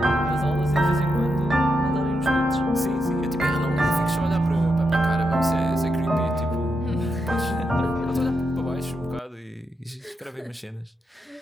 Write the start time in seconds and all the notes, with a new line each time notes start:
0.03 G1 G5 C6 E6 G6
0.42 D2
0.76 F3 A#5 E6 G6 A#6
1.15 A#3
1.50 C4 A5 D6 F6 A6
1.92 A4
2.26 C4 G5 C6 E6 G6
2.67 A#3
3.05 F3
3.40 D2 C6 F6 A6 C7
3.78 A1 A5 D6 F6 A6
4.20 E2
4.56 E3
4.92 A3 G5 C6 E6 G6
5.32 C4 E5 A5 C6 E6
5.72 G4
6.07 D#2 D#5 A5 C6 D#6
6.50 A#2
6.89 F3
7.28 A#3 G5 C6 D#6 G6
7.70 F1 F2 F5 A#5 D6 F6
8.15 C3
8.58 F3
9.01 A3